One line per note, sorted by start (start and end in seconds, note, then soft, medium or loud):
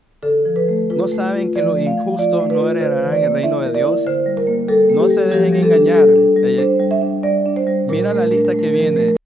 0.23 1.49 D3 soft
0.23 0.54 A4 soft
0.45 0.80 F3 soft
0.56 0.87 B4 medium
0.69 1.02 A3 soft
0.90 1.24 F4 soft
0.90 1.51 B4 soft
1.12 1.45 A3 soft
1.34 1.67 F4 soft
1.55 1.88 F3 soft
1.55 1.85 D5 medium
1.77 2.09 A3 soft
1.87 2.16 F5 medium
1.97 2.30 F3 soft
2.19 2.52 F4 soft
2.19 2.48 D5 medium
2.40 2.73 A3 soft
2.50 2.80 B4 medium
2.61 2.81 F4 soft
2.81 4.02 D3 soft
2.81 3.11 C5 medium
3.03 3.35 E3 soft
3.12 3.42 D5 medium
3.23 3.56 A#3 soft
3.43 3.76 E4 soft
3.43 3.73 E5 medium
3.64 3.97 A#4 soft
3.75 4.04 D5 medium
3.85 4.05 E4 soft
4.07 5.28 D3 soft
4.07 4.36 C5 medium
4.26 4.59 G3 soft
4.37 4.67 A#4 medium
4.47 4.81 A#3 soft
4.68 5.02 G3 soft
4.68 4.98 A4 medium
4.90 5.23 A#3 soft
5.00 5.30 G4 medium
5.10 5.31 G3 soft
5.31 6.54 F3 medium
5.31 5.61 G4 medium
5.53 5.86 G3 soft
5.62 5.93 A4 medium
5.74 6.07 D4 soft
5.94 6.28 G3 soft
5.94 6.55 A4 medium
6.16 6.49 D4 soft
6.36 6.70 G3 soft
6.58 6.92 D4 soft
6.58 6.89 C5 medium
6.80 7.14 G3 soft
6.91 7.21 E5 medium
7.02 7.36 D4 soft
7.23 7.58 G3 soft
7.23 7.54 D5 medium
7.46 7.80 D4 soft
7.56 7.87 C5 medium
7.67 7.88 G3 soft
7.89 9.15 A#2 soft
7.89 7.96 A#4 medium
7.96 8.03 A#4 soft
8.03 8.09 A#4 soft
8.09 8.45 A3 soft
8.09 8.16 A#4 soft
8.16 8.24 A#4 soft
8.24 8.31 A#4 soft
8.31 8.66 D4 soft
8.31 8.37 A#4 soft
8.37 8.45 A#4 soft
8.45 8.52 A#4 soft
8.52 8.88 A3 soft
8.52 8.59 A#4 soft
8.59 8.66 A#4 soft
8.66 8.74 A#4 soft
8.74 9.09 F3 soft
8.74 8.80 A#4 soft
8.80 8.87 A#4 soft
8.87 8.93 A#4 soft
8.93 9.17 A3 soft
8.93 9.00 A#4 soft
9.00 9.09 A#4 soft
9.09 9.17 A#4 soft